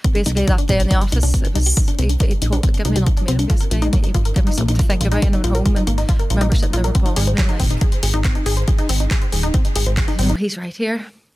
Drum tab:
HH |xxxxxxxxxxxxxxxx|xxxxxxxxxxxxxxxx|xxxxxxxxxxxxxxxx|xxxxxxxxxxxxxxxx|
CP |----------------|----------------|----------------|----------------|
BD |o---o-o-o---o---|o---o---o---o---|o---o-o-o---o---|o---o---o---o---|

HH |xxoxxxoxxxoxxxox|xxoxxxoxxxoxxxox|
CP |----x-------x---|----x-------x---|
BD |o---o-o-o---o---|o---o---o---o---|